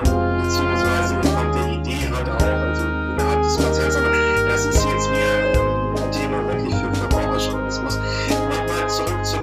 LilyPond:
<<
  \new Staff \with { instrumentName = "Grand piano" } { \time 6/8 \key aes \major \tempo 4. = 51 <c' f' g' aes' f''>4 r8 <des' f' aes' d'' ees''>4 r8 | <c' ees' aes' ees''>4 r8 <bes ees' g' d'' ees''>4 r8 | <c' ees' aes' ees''>4 r8 <c' ees' aes' d'' ees''>4 r8 | <c' ees' aes' ees''>4 r8 <c' ees' aes' ees''>4 r8 | }
  \new Staff \with { instrumentName = "Grand piano" } { \clef bass \time 6/8 \key aes \major r4. ees4. | ees4. ees4. | aes,4. r8 aes''8 f''8 | aes,4. r4. | }
  \new Staff \with { instrumentName = "Horn section" } { \time 6/8 \key aes \major << { f'4. aes'8 r8 bes'8~ | bes'4 aes'8 bes'4. | c''4. aes'4 bes'8 | aes'8 bes'4 aes'4 aes'8 | } \\ { <aes c'>4. <des' f'>4 ees'8~ | ees'4 r8 <ees' g'>4. | <ees' aes'>4. <c' ees'>4. | <c' ees'>8 ees'4 <c' ees'>4. | } >> }
  \new Staff \with { instrumentName = "Tonewheel organ" } { \time 6/8 \key aes \major <c' aes'>4. <des' f'>4. | <c' aes'>4. <bes g'>4. | <c' aes'>2. | <ees'' c'''>2. | }
  \new Staff \with { instrumentName = "Tonewheel organ" } { \clef bass \time 6/8 \key aes \major << { aes2.~ | aes4. g4. | aes2. | c''2. | } \\ { f4. ees4.~ | ees2.~ | ees2. | aes'2. | } >> }
  \new Staff \with { instrumentName = "Fingered electric bass" } { \clef bass \time 6/8 \key aes \major f,,4 f,,8 ees,4 des,8 | ees,4 ees,8 ees,4 g,,8 | aes,,4 aes,,4. g,,8 | aes,,4 aes,,4. g,,8 | }
  \new DrumStaff \with { instrumentName = "Drums" } \drummode { \time 6/8 <hh bd>8 hh8 hh8 <hh sn>8 hh8 hh8 | <hh bd>8 hh8 hh8 <hh sn>8 hh8 hh8 | <hh bd>8 hh8 <hh bd>8 sn16 sn8 toml16 tomfh16 sn16 | <hh bd>8 hh8 hh8 <hh sn>8 hh8 hh8 | }
>>